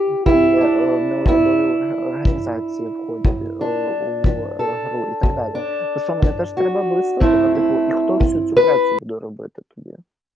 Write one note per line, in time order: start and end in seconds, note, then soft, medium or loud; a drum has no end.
0.00 0.26 G4 medium
0.26 0.86 E3 medium
0.26 1.26 E4 medium
0.26 kick medium
0.61 3.21 D4 soft
1.26 1.86 E2 medium
1.26 3.92 E4 medium
1.26 kick medium
2.25 2.86 E3 medium
2.25 kick medium
3.24 3.85 E2 medium
3.24 kick medium
3.61 5.54 D4 medium
4.24 4.85 E3 medium
4.24 kick medium
4.59 6.57 A4 medium
5.23 5.83 E2 medium
5.23 kick medium
5.55 7.17 D4 medium
6.22 6.82 E3 medium
6.22 kick medium
6.57 7.19 F#4 medium
7.20 7.81 A2 medium
7.20 8.20 A3 medium
7.20 8.99 C4 medium
7.20 7.55 E4 medium
7.20 kick medium
7.55 8.99 E4 soft
8.20 8.80 A3 medium
8.20 kick medium
8.56 8.99 B4 loud